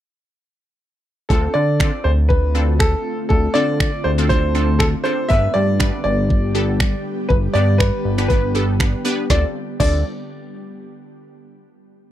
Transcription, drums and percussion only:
0, 0, Header, 1, 2, 480
1, 0, Start_track
1, 0, Tempo, 500000
1, 1250, Time_signature, 4, 2, 24, 8
1, 11626, End_track
2, 0, Start_track
2, 0, Title_t, "Drums"
2, 1250, Note_on_c, 9, 36, 108
2, 1346, Note_off_c, 9, 36, 0
2, 1729, Note_on_c, 9, 36, 111
2, 1730, Note_on_c, 9, 26, 110
2, 1825, Note_off_c, 9, 36, 0
2, 1826, Note_off_c, 9, 26, 0
2, 2210, Note_on_c, 9, 36, 108
2, 2306, Note_off_c, 9, 36, 0
2, 2690, Note_on_c, 9, 26, 109
2, 2691, Note_on_c, 9, 36, 108
2, 2786, Note_off_c, 9, 26, 0
2, 2787, Note_off_c, 9, 36, 0
2, 3170, Note_on_c, 9, 36, 106
2, 3266, Note_off_c, 9, 36, 0
2, 3650, Note_on_c, 9, 36, 111
2, 3651, Note_on_c, 9, 26, 110
2, 3746, Note_off_c, 9, 36, 0
2, 3747, Note_off_c, 9, 26, 0
2, 4131, Note_on_c, 9, 36, 110
2, 4227, Note_off_c, 9, 36, 0
2, 4609, Note_on_c, 9, 26, 117
2, 4611, Note_on_c, 9, 36, 107
2, 4705, Note_off_c, 9, 26, 0
2, 4707, Note_off_c, 9, 36, 0
2, 5091, Note_on_c, 9, 36, 108
2, 5187, Note_off_c, 9, 36, 0
2, 5570, Note_on_c, 9, 26, 108
2, 5570, Note_on_c, 9, 36, 109
2, 5666, Note_off_c, 9, 26, 0
2, 5666, Note_off_c, 9, 36, 0
2, 6051, Note_on_c, 9, 36, 114
2, 6147, Note_off_c, 9, 36, 0
2, 6530, Note_on_c, 9, 26, 110
2, 6531, Note_on_c, 9, 36, 104
2, 6626, Note_off_c, 9, 26, 0
2, 6627, Note_off_c, 9, 36, 0
2, 7011, Note_on_c, 9, 36, 111
2, 7107, Note_off_c, 9, 36, 0
2, 7490, Note_on_c, 9, 36, 111
2, 7491, Note_on_c, 9, 26, 107
2, 7586, Note_off_c, 9, 36, 0
2, 7587, Note_off_c, 9, 26, 0
2, 7857, Note_on_c, 9, 26, 64
2, 7953, Note_off_c, 9, 26, 0
2, 7971, Note_on_c, 9, 36, 109
2, 8067, Note_off_c, 9, 36, 0
2, 8450, Note_on_c, 9, 26, 112
2, 8451, Note_on_c, 9, 36, 102
2, 8546, Note_off_c, 9, 26, 0
2, 8547, Note_off_c, 9, 36, 0
2, 8929, Note_on_c, 9, 38, 87
2, 8930, Note_on_c, 9, 36, 101
2, 9025, Note_off_c, 9, 38, 0
2, 9026, Note_off_c, 9, 36, 0
2, 9410, Note_on_c, 9, 36, 105
2, 9410, Note_on_c, 9, 49, 83
2, 9506, Note_off_c, 9, 36, 0
2, 9506, Note_off_c, 9, 49, 0
2, 11626, End_track
0, 0, End_of_file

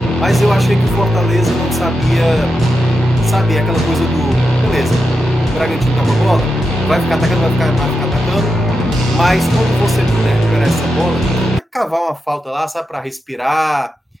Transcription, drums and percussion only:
0, 0, Header, 1, 2, 480
1, 0, Start_track
1, 0, Key_signature, 2, "minor"
1, 0, Tempo, 575264
1, 1683, Time_signature, 4, 2, 24, 8
1, 9673, End_track
2, 0, Start_track
2, 0, Title_t, "Drums"
2, 244, Note_on_c, 9, 49, 69
2, 261, Note_on_c, 9, 38, 124
2, 328, Note_off_c, 9, 49, 0
2, 344, Note_off_c, 9, 38, 0
2, 403, Note_on_c, 9, 38, 30
2, 487, Note_off_c, 9, 38, 0
2, 722, Note_on_c, 9, 49, 67
2, 725, Note_on_c, 9, 36, 118
2, 805, Note_off_c, 9, 49, 0
2, 808, Note_off_c, 9, 36, 0
2, 1206, Note_on_c, 9, 49, 70
2, 1223, Note_on_c, 9, 38, 124
2, 1290, Note_off_c, 9, 49, 0
2, 1307, Note_off_c, 9, 38, 0
2, 1686, Note_on_c, 9, 36, 103
2, 1690, Note_on_c, 9, 49, 60
2, 1770, Note_off_c, 9, 36, 0
2, 1774, Note_off_c, 9, 49, 0
2, 1974, Note_on_c, 9, 36, 98
2, 2057, Note_off_c, 9, 36, 0
2, 2164, Note_on_c, 9, 49, 67
2, 2181, Note_on_c, 9, 38, 109
2, 2248, Note_off_c, 9, 49, 0
2, 2265, Note_off_c, 9, 38, 0
2, 2644, Note_on_c, 9, 36, 108
2, 2644, Note_on_c, 9, 49, 65
2, 2728, Note_off_c, 9, 36, 0
2, 2728, Note_off_c, 9, 49, 0
2, 3125, Note_on_c, 9, 49, 65
2, 3142, Note_on_c, 9, 38, 127
2, 3209, Note_off_c, 9, 49, 0
2, 3225, Note_off_c, 9, 38, 0
2, 3602, Note_on_c, 9, 36, 105
2, 3602, Note_on_c, 9, 49, 62
2, 3686, Note_off_c, 9, 36, 0
2, 3686, Note_off_c, 9, 49, 0
2, 3891, Note_on_c, 9, 36, 103
2, 3975, Note_off_c, 9, 36, 0
2, 4081, Note_on_c, 9, 49, 67
2, 4098, Note_on_c, 9, 38, 127
2, 4165, Note_off_c, 9, 49, 0
2, 4181, Note_off_c, 9, 38, 0
2, 4563, Note_on_c, 9, 36, 109
2, 4564, Note_on_c, 9, 49, 70
2, 4647, Note_off_c, 9, 36, 0
2, 4647, Note_off_c, 9, 49, 0
2, 4854, Note_on_c, 9, 36, 98
2, 4937, Note_off_c, 9, 36, 0
2, 5045, Note_on_c, 9, 49, 72
2, 5062, Note_on_c, 9, 38, 117
2, 5129, Note_off_c, 9, 49, 0
2, 5145, Note_off_c, 9, 38, 0
2, 5333, Note_on_c, 9, 36, 120
2, 5417, Note_off_c, 9, 36, 0
2, 5524, Note_on_c, 9, 36, 107
2, 5526, Note_on_c, 9, 49, 66
2, 5608, Note_off_c, 9, 36, 0
2, 5610, Note_off_c, 9, 49, 0
2, 6006, Note_on_c, 9, 49, 63
2, 6023, Note_on_c, 9, 38, 123
2, 6090, Note_off_c, 9, 49, 0
2, 6106, Note_off_c, 9, 38, 0
2, 6488, Note_on_c, 9, 36, 117
2, 6488, Note_on_c, 9, 49, 63
2, 6571, Note_off_c, 9, 36, 0
2, 6571, Note_off_c, 9, 49, 0
2, 6776, Note_on_c, 9, 36, 107
2, 6794, Note_on_c, 9, 38, 35
2, 6860, Note_off_c, 9, 36, 0
2, 6877, Note_off_c, 9, 38, 0
2, 6980, Note_on_c, 9, 38, 73
2, 7063, Note_off_c, 9, 38, 0
2, 7109, Note_on_c, 9, 48, 71
2, 7192, Note_off_c, 9, 48, 0
2, 7250, Note_on_c, 9, 45, 94
2, 7333, Note_off_c, 9, 45, 0
2, 7345, Note_on_c, 9, 43, 99
2, 7428, Note_off_c, 9, 43, 0
2, 7443, Note_on_c, 9, 49, 81
2, 7443, Note_on_c, 9, 57, 120
2, 7447, Note_on_c, 9, 36, 106
2, 7526, Note_off_c, 9, 49, 0
2, 7526, Note_off_c, 9, 57, 0
2, 7531, Note_off_c, 9, 36, 0
2, 7733, Note_on_c, 9, 49, 63
2, 7737, Note_on_c, 9, 36, 100
2, 7816, Note_off_c, 9, 49, 0
2, 7820, Note_off_c, 9, 36, 0
2, 7927, Note_on_c, 9, 49, 100
2, 7944, Note_on_c, 9, 38, 122
2, 8010, Note_off_c, 9, 49, 0
2, 8027, Note_off_c, 9, 38, 0
2, 8220, Note_on_c, 9, 49, 67
2, 8303, Note_off_c, 9, 49, 0
2, 8409, Note_on_c, 9, 36, 116
2, 8410, Note_on_c, 9, 49, 97
2, 8492, Note_off_c, 9, 36, 0
2, 8493, Note_off_c, 9, 49, 0
2, 8695, Note_on_c, 9, 49, 69
2, 8779, Note_off_c, 9, 49, 0
2, 8884, Note_on_c, 9, 49, 97
2, 8901, Note_on_c, 9, 38, 127
2, 8968, Note_off_c, 9, 49, 0
2, 8984, Note_off_c, 9, 38, 0
2, 9178, Note_on_c, 9, 49, 67
2, 9261, Note_off_c, 9, 49, 0
2, 9364, Note_on_c, 9, 36, 115
2, 9364, Note_on_c, 9, 49, 89
2, 9448, Note_off_c, 9, 36, 0
2, 9448, Note_off_c, 9, 49, 0
2, 9673, End_track
0, 0, End_of_file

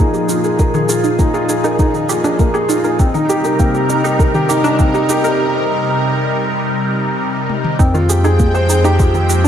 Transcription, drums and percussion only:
0, 0, Header, 1, 2, 480
1, 0, Start_track
1, 0, Tempo, 600000
1, 477, Time_signature, 4, 2, 24, 8
1, 7581, End_track
2, 0, Start_track
2, 0, Title_t, "Drums"
2, 112, Note_on_c, 9, 82, 20
2, 192, Note_off_c, 9, 82, 0
2, 231, Note_on_c, 9, 82, 68
2, 311, Note_off_c, 9, 82, 0
2, 352, Note_on_c, 9, 82, 28
2, 432, Note_off_c, 9, 82, 0
2, 472, Note_on_c, 9, 82, 37
2, 474, Note_on_c, 9, 36, 94
2, 552, Note_off_c, 9, 82, 0
2, 554, Note_off_c, 9, 36, 0
2, 594, Note_on_c, 9, 82, 18
2, 674, Note_off_c, 9, 82, 0
2, 711, Note_on_c, 9, 82, 70
2, 791, Note_off_c, 9, 82, 0
2, 832, Note_on_c, 9, 82, 30
2, 912, Note_off_c, 9, 82, 0
2, 952, Note_on_c, 9, 82, 40
2, 954, Note_on_c, 9, 36, 99
2, 1032, Note_off_c, 9, 82, 0
2, 1034, Note_off_c, 9, 36, 0
2, 1074, Note_on_c, 9, 82, 20
2, 1154, Note_off_c, 9, 82, 0
2, 1193, Note_on_c, 9, 82, 66
2, 1273, Note_off_c, 9, 82, 0
2, 1314, Note_on_c, 9, 82, 29
2, 1394, Note_off_c, 9, 82, 0
2, 1433, Note_on_c, 9, 82, 38
2, 1434, Note_on_c, 9, 36, 103
2, 1513, Note_off_c, 9, 82, 0
2, 1514, Note_off_c, 9, 36, 0
2, 1555, Note_on_c, 9, 82, 19
2, 1635, Note_off_c, 9, 82, 0
2, 1674, Note_on_c, 9, 82, 62
2, 1754, Note_off_c, 9, 82, 0
2, 1794, Note_on_c, 9, 82, 30
2, 1874, Note_off_c, 9, 82, 0
2, 1914, Note_on_c, 9, 82, 42
2, 1915, Note_on_c, 9, 36, 94
2, 1994, Note_off_c, 9, 82, 0
2, 1995, Note_off_c, 9, 36, 0
2, 2035, Note_on_c, 9, 82, 20
2, 2115, Note_off_c, 9, 82, 0
2, 2154, Note_on_c, 9, 82, 66
2, 2234, Note_off_c, 9, 82, 0
2, 2273, Note_on_c, 9, 82, 28
2, 2353, Note_off_c, 9, 82, 0
2, 2395, Note_on_c, 9, 82, 37
2, 2396, Note_on_c, 9, 36, 96
2, 2475, Note_off_c, 9, 82, 0
2, 2476, Note_off_c, 9, 36, 0
2, 2516, Note_on_c, 9, 82, 19
2, 2596, Note_off_c, 9, 82, 0
2, 2635, Note_on_c, 9, 82, 70
2, 2715, Note_off_c, 9, 82, 0
2, 2754, Note_on_c, 9, 82, 28
2, 2834, Note_off_c, 9, 82, 0
2, 2875, Note_on_c, 9, 82, 41
2, 2876, Note_on_c, 9, 36, 97
2, 2955, Note_off_c, 9, 82, 0
2, 2956, Note_off_c, 9, 36, 0
2, 2995, Note_on_c, 9, 82, 20
2, 3075, Note_off_c, 9, 82, 0
2, 3115, Note_on_c, 9, 82, 70
2, 3195, Note_off_c, 9, 82, 0
2, 3237, Note_on_c, 9, 82, 28
2, 3317, Note_off_c, 9, 82, 0
2, 3356, Note_on_c, 9, 36, 99
2, 3358, Note_on_c, 9, 82, 38
2, 3436, Note_off_c, 9, 36, 0
2, 3438, Note_off_c, 9, 82, 0
2, 3475, Note_on_c, 9, 82, 19
2, 3555, Note_off_c, 9, 82, 0
2, 3595, Note_on_c, 9, 82, 65
2, 3675, Note_off_c, 9, 82, 0
2, 3715, Note_on_c, 9, 82, 30
2, 3795, Note_off_c, 9, 82, 0
2, 3833, Note_on_c, 9, 82, 43
2, 3836, Note_on_c, 9, 36, 105
2, 3913, Note_off_c, 9, 82, 0
2, 3916, Note_off_c, 9, 36, 0
2, 3955, Note_on_c, 9, 82, 21
2, 4035, Note_off_c, 9, 82, 0
2, 4074, Note_on_c, 9, 82, 69
2, 4154, Note_off_c, 9, 82, 0
2, 4195, Note_on_c, 9, 82, 30
2, 4275, Note_off_c, 9, 82, 0
2, 5996, Note_on_c, 9, 48, 63
2, 6076, Note_off_c, 9, 48, 0
2, 6116, Note_on_c, 9, 47, 73
2, 6196, Note_off_c, 9, 47, 0
2, 6237, Note_on_c, 9, 36, 101
2, 6237, Note_on_c, 9, 82, 40
2, 6317, Note_off_c, 9, 36, 0
2, 6317, Note_off_c, 9, 82, 0
2, 6358, Note_on_c, 9, 82, 20
2, 6438, Note_off_c, 9, 82, 0
2, 6476, Note_on_c, 9, 82, 71
2, 6556, Note_off_c, 9, 82, 0
2, 6595, Note_on_c, 9, 82, 31
2, 6675, Note_off_c, 9, 82, 0
2, 6715, Note_on_c, 9, 82, 42
2, 6717, Note_on_c, 9, 36, 95
2, 6795, Note_off_c, 9, 82, 0
2, 6797, Note_off_c, 9, 36, 0
2, 6838, Note_on_c, 9, 82, 22
2, 6918, Note_off_c, 9, 82, 0
2, 6956, Note_on_c, 9, 82, 74
2, 7036, Note_off_c, 9, 82, 0
2, 7077, Note_on_c, 9, 82, 30
2, 7157, Note_off_c, 9, 82, 0
2, 7195, Note_on_c, 9, 82, 40
2, 7197, Note_on_c, 9, 36, 107
2, 7275, Note_off_c, 9, 82, 0
2, 7277, Note_off_c, 9, 36, 0
2, 7316, Note_on_c, 9, 82, 20
2, 7396, Note_off_c, 9, 82, 0
2, 7436, Note_on_c, 9, 82, 68
2, 7516, Note_off_c, 9, 82, 0
2, 7581, End_track
0, 0, End_of_file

